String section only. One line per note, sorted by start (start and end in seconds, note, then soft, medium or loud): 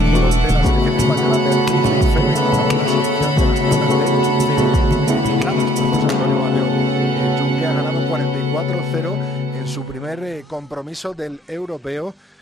0.00 0.61 A4 medium
0.00 0.60 E5 medium
0.00 6.06 F#5 medium
0.00 0.61 D6 medium
0.65 6.06 A4 medium
0.65 6.06 C#5 medium
0.65 6.06 B5 medium
6.10 9.59 C#4 medium
6.10 9.59 A4 medium
6.10 9.59 B4 medium
6.10 9.59 F#5 medium